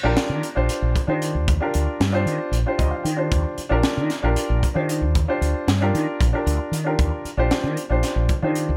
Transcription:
0.03 0.15 A#1 medium
0.03 0.46 D4 medium
0.03 0.46 F4 medium
0.03 0.46 G4 medium
0.03 0.47 A#4 medium
0.17 snare loud
0.17 closed hi-hat medium
0.29 0.41 D#3 medium
0.43 closed hi-hat medium
0.55 0.68 A#1 medium
0.55 0.98 D4 medium
0.55 0.98 F4 medium
0.55 0.98 G4 medium
0.55 0.99 C5 medium
0.69 muted fretless electric bass stroke soft
0.69 closed hi-hat medium
0.82 0.94 A#1 medium
0.96 kick medium
0.96 closed hi-hat medium
1.07 1.36 D#3 medium
1.07 1.50 D4 medium
1.07 1.50 F4 medium
1.07 1.51 G4 medium
1.07 1.51 C5 medium
1.22 closed hi-hat medium
1.34 1.58 D#2 medium
1.48 kick loud
1.48 closed hi-hat medium
1.60 2.03 D4 medium
1.60 2.03 F4 medium
1.60 2.03 G4 medium
1.60 2.04 A#4 medium
1.74 1.86 D2 medium
1.74 closed hi-hat medium
2.00 2.23 G2 medium
2.00 snare loud
2.00 closed hi-hat medium
2.12 2.55 D4 medium
2.12 2.55 F4 medium
2.12 2.56 G4 medium
2.12 2.56 C5 medium
2.26 2.38 D#3 medium
2.26 closed hi-hat medium
2.51 2.63 A#1 medium
2.51 closed hi-hat medium
2.66 3.08 D4 medium
2.66 3.08 F4 medium
2.66 3.09 G4 medium
2.66 3.09 C5 medium
2.78 2.91 D2 loud
2.78 2.91 D#5 medium
2.78 kick medium
2.78 closed hi-hat medium
2.91 3.04 F5 medium
3.03 3.28 D#3 medium
3.03 3.28 G5 medium
3.03 closed hi-hat medium
3.16 3.60 D4 medium
3.16 3.59 F4 medium
3.16 3.60 G4 medium
3.16 3.60 C5 medium
3.32 3.43 D#2 medium
3.32 kick loud
3.32 closed hi-hat medium
3.57 muted fretless electric bass stroke soft
3.57 closed hi-hat medium
3.69 3.82 A#1 medium
3.69 4.12 D4 medium
3.69 4.12 F4 medium
3.69 4.13 G4 medium
3.69 4.13 A#4 medium
3.83 muted fretless electric bass stroke soft
3.83 snare medium
3.83 closed hi-hat medium
3.97 4.08 D#3 medium
4.10 snare soft
4.10 closed hi-hat medium
4.22 4.35 A#1 medium
4.22 4.65 D4 medium
4.22 4.65 F4 medium
4.22 4.65 G4 medium
4.22 4.66 A#4 medium
4.36 muted fretless electric bass stroke soft
4.36 closed hi-hat medium
4.49 4.61 A#1 medium
4.63 kick medium
4.63 closed hi-hat medium
4.74 5.03 D#3 medium
4.74 5.17 D4 medium
4.74 5.17 F4 medium
4.74 5.18 G4 medium
4.74 5.18 C5 medium
4.89 closed hi-hat medium
5.01 5.25 D#2 medium
5.15 kick loud
5.15 closed hi-hat medium
5.28 5.70 D4 medium
5.28 5.70 F4 medium
5.28 5.71 G4 medium
5.28 5.71 C5 medium
5.41 5.53 D2 medium
5.41 closed hi-hat medium
5.67 5.90 G2 medium
5.67 snare medium
5.67 closed hi-hat medium
5.80 6.23 D4 medium
5.80 6.23 F4 medium
5.80 6.23 G4 medium
5.80 6.23 A#4 medium
5.94 6.05 D#3 medium
5.94 closed hi-hat medium
6.21 6.32 A#1 medium
6.21 kick medium
6.21 closed hi-hat medium
6.33 6.75 D4 medium
6.33 6.75 F4 medium
6.33 6.76 G4 medium
6.33 6.76 A#4 medium
6.46 6.58 D2 medium
6.46 closed hi-hat medium
6.71 6.95 D#3 medium
6.71 closed hi-hat medium
6.84 7.27 D4 medium
6.84 7.28 F4 medium
6.84 7.28 G4 medium
6.84 7.28 A#4 medium
6.99 7.10 D#2 medium
6.99 kick loud
6.99 closed hi-hat medium
7.24 muted fretless electric bass stroke soft
7.24 closed hi-hat medium
7.37 7.49 A#1 medium
7.37 7.80 D4 medium
7.37 7.80 F4 medium
7.37 7.81 G4 medium
7.37 7.81 C5 medium
7.51 snare loud
7.51 closed hi-hat medium
7.63 7.75 D#3 medium
7.77 closed hi-hat medium
7.90 8.02 A#1 medium
7.90 8.32 D4 medium
7.90 8.32 F4 medium
7.90 8.33 G4 medium
7.90 8.33 C5 medium
8.03 muted fretless electric bass stroke soft
8.03 snare soft
8.03 closed hi-hat medium
8.15 8.27 A#1 medium
8.29 kick medium
8.29 closed hi-hat medium
8.42 8.70 D#3 medium
8.42 8.76 D4 medium
8.42 8.76 F4 medium
8.42 8.76 G4 medium
8.42 8.76 C5 medium
8.55 closed hi-hat medium
8.69 8.76 D#2 medium

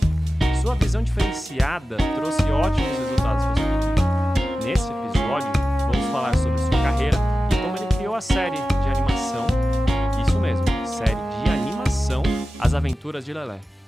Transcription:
0.02 0.41 D#2 loud
0.02 kick loud
0.02 closed hi-hat medium
0.27 closed hi-hat soft
0.41 0.80 C2 medium
0.41 0.58 D#4 medium
0.41 0.59 F#4 medium
0.41 0.59 A#4 medium
0.41 kick medium
0.41 closed hi-hat medium
0.66 closed hi-hat soft
0.81 1.19 A#1 medium
0.81 kick loud
0.81 cross-stick loud
0.81 closed hi-hat medium
1.20 1.37 D#4 medium
1.20 1.38 F#4 medium
1.20 1.38 A#4 medium
1.20 kick medium
1.20 cross-stick medium
1.20 closed hi-hat medium
1.46 closed hi-hat medium
1.60 kick loud
1.60 closed hi-hat medium
1.99 2.16 C#4 medium
1.99 2.81 D#4 loud
1.99 2.17 F#4 medium
1.99 2.17 A#4 medium
1.99 kick medium
1.99 closed hi-hat medium
2.25 closed hi-hat soft
2.39 2.77 F#1 loud
2.39 kick loud
2.39 cross-stick loud
2.39 closed hi-hat medium
2.63 closed hi-hat soft
2.78 3.20 C4 medium
2.78 2.95 C#4 medium
2.78 2.96 F#4 medium
2.78 2.96 A#4 loud
2.78 kick medium
2.78 open hi-hat medium
3.18 3.56 A#1 medium
3.18 3.59 C#4 loud
3.18 kick loud
3.18 closed hi-hat medium
3.42 closed hi-hat soft
3.57 3.95 G#1 medium
3.57 3.74 C#4 medium
3.57 3.99 D#4 loud
3.57 3.74 F4 medium
3.57 3.75 A#4 medium
3.57 kick medium
3.57 closed hi-hat medium
3.82 closed hi-hat soft
3.97 4.35 F2 medium
3.97 4.38 C#4 medium
3.97 kick loud
3.97 cross-stick loud
3.97 closed hi-hat medium
4.35 4.78 C4 medium
4.35 4.53 C#4 medium
4.35 4.53 F4 medium
4.35 4.54 A#4 medium
4.35 kick medium
4.35 closed hi-hat medium
4.61 closed hi-hat medium
4.75 5.15 A#3 loud
4.75 kick loud
4.75 closed hi-hat loud
5.14 5.32 G#3 medium
5.14 5.32 C#4 medium
5.14 5.96 C#4 medium
5.14 5.32 F4 medium
5.14 kick medium
5.14 closed hi-hat medium
5.41 closed hi-hat medium
5.54 5.93 C#2 medium
5.54 kick loud
5.54 cross-stick loud
5.54 closed hi-hat medium
5.79 closed hi-hat medium
5.93 6.11 G#3 medium
5.93 6.35 A#3 medium
5.93 6.11 C#4 medium
5.93 6.11 F4 medium
5.93 kick medium
5.93 open hi-hat medium
6.33 6.72 D#2 loud
6.33 6.76 C4 medium
6.33 kick loud
6.33 closed hi-hat medium
6.57 closed hi-hat soft
6.72 7.11 C2 medium
6.72 7.08 A#3 medium
6.72 6.89 D#4 medium
6.72 6.90 F#4 medium
6.72 6.90 A#4 medium
6.72 kick medium
6.72 open hi-hat medium
6.97 closed hi-hat soft
7.08 7.15 A#3 medium
7.12 7.50 A#1 medium
7.12 7.54 G#3 medium
7.12 kick loud
7.12 cross-stick medium
7.12 closed hi-hat medium
7.51 8.07 F#3 medium
7.51 7.68 D#4 medium
7.51 7.69 F#4 medium
7.51 7.69 A#4 medium
7.51 kick medium
7.51 cross-stick medium
7.51 closed hi-hat medium
7.77 closed hi-hat medium
7.91 kick loud
7.91 closed hi-hat medium
8.30 8.47 C#4 medium
8.30 9.11 C#4 medium
8.30 8.48 F#4 medium
8.30 8.48 A#4 medium
8.30 kick medium
8.30 closed hi-hat medium
8.56 closed hi-hat soft
8.70 9.08 F#1 medium
8.70 kick loud
8.70 cross-stick loud
8.70 closed hi-hat medium
8.95 closed hi-hat soft
9.09 9.51 A#3 medium
9.09 9.26 C#4 medium
9.09 9.26 F#4 medium
9.09 9.27 A#4 medium
9.09 kick medium
9.09 open hi-hat medium
9.49 9.87 A#1 medium
9.49 9.88 C4 loud
9.49 kick loud
9.49 closed hi-hat medium
9.73 closed hi-hat soft
9.88 10.26 G#1 medium
9.88 10.05 C#4 medium
9.88 10.30 C#4 medium
9.88 10.05 F4 medium
9.88 10.06 A#4 medium
9.88 kick medium
9.88 closed hi-hat medium
10.13 closed hi-hat soft
10.28 10.66 F2 medium
10.28 10.70 C4 medium
10.28 kick loud
10.28 cross-stick medium
10.28 closed hi-hat medium
10.66 11.09 A#3 medium
10.66 10.84 C#4 medium
10.66 10.84 F4 medium
10.66 10.85 A#4 medium
10.66 kick medium
10.66 closed hi-hat medium
10.92 closed hi-hat medium
11.07 12.26 G#3 medium
11.07 kick loud
11.07 closed hi-hat medium
11.46 11.63 G#3 medium
11.46 11.63 C#4 medium
11.46 11.64 F4 medium
11.46 kick medium
11.46 open hi-hat soft
11.72 closed hi-hat soft
11.86 12.24 C#2 medium
11.86 kick loud
11.86 cross-stick loud
11.86 closed hi-hat medium
12.10 closed hi-hat soft
12.24 12.42 G#3 medium
12.24 12.42 C#4 medium
12.24 12.43 F4 medium
12.24 kick medium
12.24 open hi-hat medium
12.65 12.93 D#2 loud
12.65 kick loud
12.65 closed hi-hat medium
12.89 closed hi-hat soft

